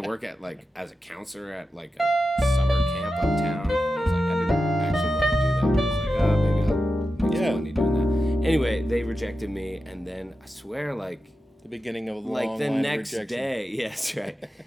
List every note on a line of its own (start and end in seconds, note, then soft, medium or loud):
2.00 2.38 F5 medium
2.38 2.79 C2 medium
2.38 2.67 D5 medium
2.69 3.05 D5 medium
2.80 3.21 F2 medium
3.03 3.13 D#5 medium
3.12 3.53 F5 medium
3.22 3.64 D2 medium
3.22 3.48 D#3 medium
3.22 3.49 G#3 soft
3.22 3.49 D4 soft
3.22 3.49 F4 medium
3.64 4.05 D#2 medium
3.69 3.98 C5 medium
3.97 4.53 A#4 medium
4.06 4.47 F2 medium
4.49 4.89 G2 medium
4.49 4.91 D#3 medium
4.49 4.92 D4 medium
4.49 4.92 F4 medium
4.49 4.92 G#4 medium
4.49 4.92 F5 medium
4.90 5.03 F2 medium
4.90 5.19 D#5 medium
5.03 5.18 D#2 soft
5.18 5.32 C2 medium
5.18 5.61 D#5 medium
5.32 5.74 C2 medium
5.62 5.75 F3 medium
5.62 5.76 A#3 medium
5.62 5.76 D#4 medium
5.62 5.76 G4 medium
5.74 5.90 A#1 medium
5.74 6.08 D5 medium
5.90 6.03 G#1 soft
6.04 6.18 F1 medium
6.04 6.70 C5 medium
6.19 6.67 G#1 medium
6.19 6.68 D#3 medium
6.19 6.68 G#3 soft
6.19 6.68 D4 soft
6.19 6.69 F4 medium
6.68 7.19 D#2 medium
6.68 7.00 G#3 medium
6.68 7.00 D4 soft
6.68 7.00 G4 medium
6.68 7.01 A#4 medium
7.19 7.75 D2 medium
7.19 7.55 F3 medium
7.19 7.55 A#3 medium
7.19 7.55 D#4 medium
7.19 7.55 G4 medium
7.76 11.67 C2 medium
7.76 11.72 C3 medium
7.76 11.73 G3 medium
7.76 11.73 A#3 medium
7.76 11.74 D4 medium
7.76 11.75 D#4 medium
7.80 11.75 F4 medium